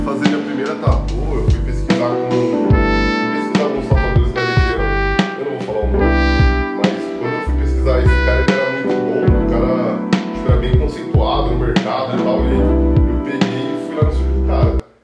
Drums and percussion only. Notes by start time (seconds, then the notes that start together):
0.24 finger snap, snare, closed hi-hat
0.66 closed hi-hat
0.87 kick
0.92 closed hi-hat
1.08 closed hi-hat
1.48 kick, closed hi-hat
1.90 finger snap, snare, closed hi-hat
2.31 snare, open hi-hat
2.70 kick
3.55 finger snap, snare
3.92 kick
4.16 kick
4.57 kick
5.19 finger snap, snare
5.61 snare
6.39 kick
6.84 finger snap, snare
8.06 kick
8.48 finger snap, snare
8.90 snare
9.28 kick
10.13 finger snap, snare
10.49 kick
10.73 kick
11.14 kick
11.76 finger snap, snare
12.18 snare
12.97 kick
13.41 finger snap, snare
14.02 kick
14.63 kick